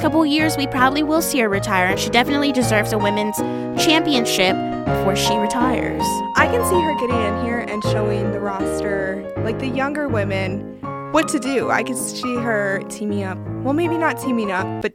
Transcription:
0.01 C#3 B3 C#4 C#5 F5 G#5
0.39 A#1 A#2 A#4 C#5 F#5
0.78 A#1 A#2 F#4 A#4 D#5
1.15 F#3 A#3 C#4 F#4 A#4 C#5
1.52 A#1 A#2 D#5
1.76 C#5
1.89 G#1 G#2 D#4 G#4 B4
2.25 D#3 B3 D#4 G#4 B4 D#5
2.49 G#5
2.59 A#1 A#2 F#5
2.63 C#5 D#5 G5
3.00 D#3 C#4 D#4 D#5 G5 A#5
3.37 B2 D#4 B4 D#5 G#5
3.76 C#3 F4 G#4 B4 F5
4.13 D#3 F#4 G#4 B4 D#5
4.47 B2 D#4 F5
4.72 D#5
4.86 C#2 C#3 G#4 C#5 F5
5.25 F3 G#3 C#4 C#5 F5 A#5
5.60 D#2 D#3 C5 D#5 G#5
5.99 F#3 G#3 C4 A#5
6.37 F2 F3 C#5 F5 G#5
6.60 C6
6.73 F3 G#3 C#4 A#5
6.97 C6
7.10 F2 F3 F5 G#5 C#6
7.48 F3 G#3 C#4
7.72 C6
7.84 A#1 A#2 F4 G#4 C5
8.24 F3 G#3 D4 G#4 A#4 D5
8.46 F5
8.59 D#2 D#3 G4 A#4 D#5
8.98 D#3 G3 C#4
9.24 C#5
9.36 G#1 G#2 C#4 F4 G#4
9.73 F3 G#3 C#4
10.08 G#1 G#2
10.46 D#3 G#3 C4
10.83 C#3 C#5 G#5 C#6
11.21 F3 G#3 C#4 D#5 D#6
11.45 F5 F6
11.61 C3 C5 G#5 C6
11.98 D#3 G#3 D#4
12.23 D#5 D#6
12.35 C#3 C#5 G#5 C#6
12.72 F3 G#3 C#4
13.09 G#2
13.46 A1 A2
13.84 A#2 A#4 F5 A#5
14.22 F3 A#3 C#4 C5 C6
14.44 C#5 C#6
14.59 A2 A4 F5 A5

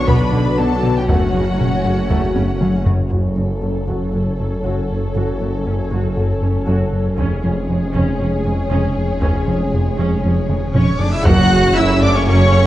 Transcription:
Already playing: B1 D3 F#3 B3 D4 F#4
0.07 B1 B2 B3 B4 B5, taiko
0.32 B1 B2 D3 D4
0.57 B1 B2 F#3 B3 F#4 A4 A5
0.83 B1 B2 D3 B4
0.96 G4 G5
1.08 F#1 F#2 C#3 F#3 A3 C#4 F#4 C#5 F#5, taiko
1.34 F#1 F#2 C#3 F#3 C#4
1.59 F#1 F#2 F#3 C#4, taiko low-mid
1.85 F#1 F#2 C#3 A3
2.09 F#1 F#2 F#3 A3, taiko
2.35 F#1 F#2 C#3 A3, taiko high
2.61 F#1 F#2 F#3 C#4, taiko mid
2.86 F#1 F#2 C#3 F#4, taiko low
3.11 F#1 F#2 F#3 C#4 F#4 A4 C#5, taiko
3.36 F#1 F#2 F#3 C#4 F#4
3.62 F#1 F#2 C#4 F#4
3.87 F#1 F#2 F#3 F#4, taiko
4.13 F#1 F#2 F#4
4.39 F#1 F#2 A3 C#4
4.64 F#1 F#2 F#3 F#4
4.91 F#2
5.15 F#1 F#2 F#3 F#4
5.40 F#1 F#2 F#3 C#4 F#4
5.66 F#1 F#2 C#4 F#4
5.91 F#1 F#2 F#3 F#4
6.16 F#1 F#2 F#4
6.41 F#1 F#2 A3 C#4
6.67 F#1 F#2 F#3 F#4
6.93 F#2
7.17 F1 F2 C#3 G#3 C#4 G#4 C#5, taiko
7.43 F1 F2 F3 G#3 C#4
7.68 F1 F2 G#3 C#4
7.93 F1 F2 C#3 C#4, taiko
8.19 F1 F2 C#4
8.45 F1 F2 F3 G#3
8.70 F1 F2 C#3 C#4
8.97 F2
9.21 F1 F2 C#3 C#4, taiko, reverse cymbal
9.46 F1 F2 F3 G#3 C#4
9.72 F1 F2 G#3 C#4
9.98 F1 F2 C#3 C#4
10.23 F1 F2 C#4
10.49 F1 F2 F3 G#3, taiko mid
10.74 F1 F2 C#3 C#4 C#5 C#6, taiko low-mid
11.00 F2 D4 D5 D6, taiko low
11.12 E4 E5 E6
11.25 F#1 F#2 C#3 F#3 A3 C#4 F#4 A4 C#5 F#5 F#6, taiko, impact
11.51 F#2 F#4
11.76 F#1 F#2 F#3 C#4 E4 E5 E6
12.01 F#2 A3 D4 D5 D6
12.14 C#4 C#5 C#6
12.26 F#1 F#2 F#3 C#4 C#5 C#6
12.52 F#2

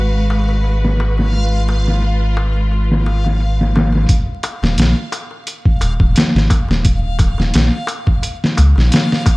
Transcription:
Already playing: G#1 G#3 F#4 B4 F5
0.30 closed hi-hat, darbuka tek
0.49 darbuka tek
0.64 closed hi-hat, darbuka tek
0.85 snare
0.99 closed hi-hat, darbuka tek
1.18 snare, darbuka tek
1.33 F4, closed hi-hat, darbuka tek
1.68 closed hi-hat, darbuka tek
1.87 snare, darbuka tek
2.02 closed hi-hat, darbuka tek
2.37 closed hi-hat, darbuka tek
2.56 darbuka tek
2.71 closed hi-hat, darbuka tek
2.91 snare
3.06 closed hi-hat, darbuka tek
3.24 snare, darbuka tek
3.40 closed hi-hat, darbuka tek
3.61 snare
3.75 snare, closed hi-hat, darbuka tek
3.92 snare, darbuka tek
4.09 F5, kick, closed hi-hat, darbuka tek
4.43 closed hi-hat, darbuka tek
4.62 D#1, snare, darbuka tek
4.78 A#1, snare, closed hi-hat, darbuka tek
5.12 closed hi-hat, darbuka tek
5.31 darbuka tek
5.47 closed hi-hat, darbuka tek
5.65 kick
5.81 D#1, closed hi-hat, darbuka tek
6.00 D#1, kick, darbuka tek
6.15 snare, closed hi-hat, darbuka tek
6.35 G#1, snare
6.50 kick, closed hi-hat, darbuka tek
6.69 D#1, snare, darbuka tek
6.85 kick, closed hi-hat, darbuka tek
7.19 kick, closed hi-hat, darbuka tek
7.38 D#1, snare, darbuka tek
7.54 A#1, snare, closed hi-hat, darbuka tek
7.87 closed hi-hat, darbuka tek
8.07 kick, darbuka tek
8.23 closed hi-hat, darbuka tek
8.44 snare
8.57 C#2, closed hi-hat, darbuka tek
8.76 A#1, snare, darbuka tek
8.92 snare, closed hi-hat, darbuka tek
9.12 snare
9.26 kick, closed hi-hat, darbuka tek

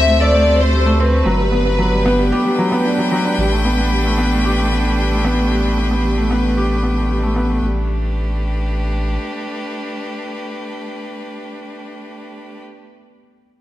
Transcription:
Already playing: D2 G3 A3 C4 D4 G4 E5
0.07 A3 C5
0.20 A4 D5
0.33 A3
0.46 C4
0.60 A3 C5
0.73 G3
0.86 A3
1.00 C4 B4
1.13 A3
1.26 G1 F#3
1.39 G3 D4
1.52 B3
1.62 B3 B4
1.79 F#3
1.92 G3
1.99 G5
2.06 B3
2.19 G3
2.32 G4
2.45 G3
2.59 F#3
2.72 B3
2.85 D4
2.99 F#3
3.12 F#3
3.25 D4
3.38 A1 G3
3.52 A3
3.65 B3
3.78 B3
3.91 G3
4.05 A3
4.18 B3
4.32 A3
4.45 G4
4.58 A3
4.71 B3
4.84 A3
4.98 G3
5.11 A3
5.25 B3
5.38 A3
5.51 G3
5.65 A3
5.78 B3
5.91 B3
6.04 G3
6.17 A3
6.31 B3
6.44 A3
6.57 G4
6.70 A3
6.83 B3
6.97 A3
7.10 G3
7.23 A3
7.36 B3
7.49 A3
7.62 A1 G3 A3
7.71 D4
7.78 G4
7.87 B4

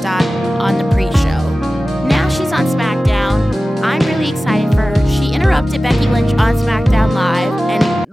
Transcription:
Already playing: C3 F3 G#3 A#3 D#4 F4 A#4 C5 G#5
0.18 A#3, snare, closed hi-hat
0.44 closed hi-hat
0.66 C#3 F3 G3 A#3 D#4 F4 C#5 D#5 G5, closed hi-hat
0.91 kick, closed hi-hat
1.14 D#2 C#4, kick, closed hi-hat
1.39 closed hi-hat
1.61 A#1 C#4, closed hi-hat
1.86 D#4, closed hi-hat
2.10 C#2, snare, closed hi-hat
2.35 closed hi-hat
2.56 C3 F3 A#3 C4 D#4 A#4 C5 G#5, closed hi-hat
2.80 C4, closed hi-hat
3.05 muted fretless electric bass stroke, kick, closed hi-hat
3.30 G#1, closed hi-hat
3.52 G3, closed hi-hat
3.77 closed hi-hat
4.00 snare, closed hi-hat
4.26 closed hi-hat
4.46 C#3 F3 G#3 A#3 D#4 D#5 F5, closed hi-hat
4.72 kick, closed hi-hat
4.95 C#2, kick, closed hi-hat
5.20 closed hi-hat
5.43 C4, kick, closed hi-hat
5.67 closed hi-hat
5.90 G#1 A#3, snare, closed hi-hat
6.15 closed hi-hat
6.38 kick, closed hi-hat
6.63 closed hi-hat
6.85 G#1 C3 F3 G#3 A#3 C4 D#4 F4 A#4 C5 G#5, kick, closed hi-hat
7.11 closed hi-hat
7.35 closed hi-hat
7.51 G4
7.58 F4, closed hi-hat
7.81 snare, closed hi-hat

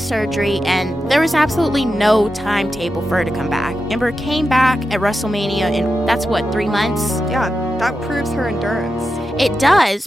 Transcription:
Already playing: F#2 A#3 C#4 F#4 A#4
0.16 F1 F2 C#3 C#4 G#4 B4
0.57 C#4 B4
0.62 B3 G#4
1.03 A#3 C#4 G#4 B4
1.47 F#1 F#2 G#3 C#4 F#4 A#4
1.92 F#3 A#3 C#4 F#4 A#4
2.34 C#4 F#4 A#4
2.39 F#4
2.59 C#3
2.79 F#1 F#2 A#2 A#3 C#4 A#4
2.85 F#4
3.23 C#3 C#4 A#4
3.28 F#4
3.66 C#4 F#4 A#4
4.09 D#2 D#3 C#4 F#4 A#4
4.54 C#4 F#4 A#4
4.96 C#4 F#4 A#4
5.38 D2 D3 F4 G#4 A#4
5.81 A#3 F4 G#4 A#4
6.23 A#3 F4 G#4 A#4
6.46 F#3
6.66 D#2 D#3 G#3 D#4 F#4 A#4
7.09 F#3 D#4 F#4 A#4
7.51 D#4 F#4 A#4
7.55 A#4
7.95 D#2 A#2 D#4 F#4 A#4
8.39 D#4 F#4 A#4
8.86 D#4 F#4 A#4
9.31 G#1 G#2 D#3 D#4 F#4 B4
9.75 D#4 B4

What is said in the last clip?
surgery, and there was absolutely no timetable for her to come back. Ember came back at WrestleMania in that's what, three months? Yeah, that proves her endurance. It does,